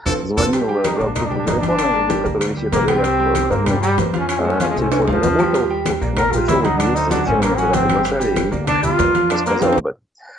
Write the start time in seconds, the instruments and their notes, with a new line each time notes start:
0.05 upright bass F2, grand piano C4 F4 A4, trumpet A4, low bongo, low conga, high timbale, claves, maracas
0.37 upright bass F2, grand piano C4 F4 A4, trumpet A4, low bongo, low conga, high timbale, claves, maracas
0.53 grand piano G3 G4 G5, high bongo, high conga, high timbale, maracas
0.68 grand piano G3 G4 G5, high bongo, high conga
0.74 trombone D4
0.84 trombone D#4, high bongo, high conga, high timbale, low timbale, claves, maracas
0.95 trombone D4
1.00 upright bass A#1, grand piano A#3 A#4 D5, high bongo, high conga, maracas
1.05 trombone D4
1.15 trombone D#4, high bongo, high conga, low conga, high timbale, claves, maracas
1.26 trombone D4
1.30 grand piano G3 G4 G5, high bongo, high conga, low conga
1.37 trombone D4
1.46 upright bass G1, grand piano A#3 A#4 D5, trombone D#4, high bongo, low bongo, high conga, high timbale, low timbale, maracas
1.58 grand piano G3 G4, trombone D4
1.62 grand piano G5, high conga, high timbale, maracas
1.68 trombone D4
1.79 high bongo, high conga, high timbale, claves, maracas
1.93 grand piano A#3 A#4 D5, high bongo, high conga
2.09 grand piano G3 G4 G5, high bongo, high conga, high timbale, low timbale, maracas
2.25 upright bass D2, grand piano A#3 A#4 D5, high bongo, high conga, maracas
2.41 high bongo, high conga, high timbale, claves, maracas
2.57 grand piano G3 G4 G5, high bongo, high conga
2.72 upright bass C2, trombone A#3, high bongo, low bongo, high conga, high timbale, low timbale, maracas
2.88 grand piano G3 G4 G5, trombone C4, high conga, high timbale, claves, maracas
3.04 grand piano G3 G4 G5, high bongo, high conga, high timbale, maracas
3.19 grand piano G3 G4 G5, high bongo, high conga
3.35 high bongo, high conga, high timbale, low timbale, claves, maracas
3.51 upright bass G2, grand piano A#3 A#4 C5, trombone A#3, high bongo, high conga, maracas
3.66 trombone G3, high bongo, high conga, low conga, high timbale, claves, maracas
3.81 trombone G3, grand piano G3 G4 G5, high bongo, high conga, maracas
3.98 upright bass F2, grand piano A#3 A#4 C5, high bongo, low bongo, high conga, high timbale, low timbale, maracas
4.13 grand piano F3 F4 F5, high conga, high timbale, maracas
4.19 trombone C#4
4.29 trombone C#4, high bongo, high conga, high timbale, claves, maracas
4.40 trombone G#3, high bongo
4.45 grand piano A3 A4 C5, high conga
4.50 trombone C#4, high bongo
4.60 grand piano F3 F4 F5, trombone C#4, high conga, high timbale, low timbale, maracas
4.71 trombone G#3, low bongo
4.76 upright bass C2, grand piano A3 A4 C5, high conga, maracas
4.81 trombone C#4, low bongo
4.92 trombone C#4, low bongo, high conga, high timbale, claves, maracas
5.02 trombone G#3, low bongo
5.07 upright bass D2, grand piano F3 F4 F5, high conga, low timbale
5.12 trombone F3, low bongo
5.23 upright bass D#2, high conga, low timbale, maracas
5.39 grand piano G3 G4 G5, high conga, low timbale, claves, maracas
5.44 low bongo
5.54 grand piano G3 G4 G5, high bongo, high conga, high timbale, maracas
5.70 grand piano G3 G4 G5, high bongo, high conga
5.85 high bongo, high conga, high timbale, low timbale, claves, maracas
6.01 upright bass A#1, grand piano A#3 A#4 D5, high bongo, high conga, maracas
6.17 trombone A#4, high bongo, high conga, low conga, high timbale, claves, maracas
6.32 grand piano G3 G4 G5, trombone F4, high bongo, high conga, low conga, maracas
6.48 upright bass D2, grand piano A#3 A#4 D5, trombone E4, high bongo, low bongo, high conga, high timbale, low timbale, maracas
6.63 grand piano F#3 F#4 F#5, trombone D#4, high conga, high timbale, maracas
6.79 trombone D4, high bongo, high conga, high timbale, claves, maracas
6.95 grand piano A3 A4 C5, trombone D#4, high bongo, high conga, maracas
7.10 grand piano F#3 F#4 F#5, trombone D4, high bongo, high conga, high timbale, low timbale, maracas
7.26 upright bass A1, grand piano A3 A4 C5, trombone C#4, maracas
7.41 trombone A#3, high bongo, high conga, high timbale, claves, maracas
7.58 grand piano F#3 F#4 F#5, trombone C#4, high bongo, high conga, maracas
7.73 upright bass G1, trombone C4, high bongo, low bongo, high conga, high timbale, low timbale, maracas
7.88 grand piano G3 G4 G5, high conga, high timbale, claves, maracas
8.04 grand piano G3 G4 G5, high bongo, high conga, high timbale, maracas
8.19 grand piano G3 G4 G5, high bongo, high conga, maracas
8.36 high bongo, high conga, high timbale, low timbale, claves, maracas
8.51 upright bass D2, grand piano A#3 A#4 D5, high bongo, high conga, maracas
8.67 trombone D4, high bongo, high conga, low conga, high timbale, claves, maracas
8.83 grand piano G3 G4 G5, trombone F4, high bongo, high conga, low conga, maracas
8.98 upright bass F2, grand piano A#3 A#4 D5, high bongo, low bongo, high conga, high timbale, low timbale, maracas
9.15 grand piano F3 F4 F5, high conga, high timbale, maracas
9.30 trombone D4, high bongo, high conga, high timbale, claves, maracas
9.46 grand piano A#3 A#4 C5, trombone A#3, high bongo, high conga, maracas
9.61 grand piano F3 F4 F5, trombone C4, high bongo, high conga, high timbale, maracas
9.73 high timbale
9.77 upright bass C2, grand piano A#3 A#4, high bongo, high conga, maracas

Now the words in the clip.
звонил, э, брал трубку телефона, который висит на дверях входных, а, телефон не работал, в общем, он пришел, удивился, зачем меня тогда приглашали, и, в общем, рассказал об этом.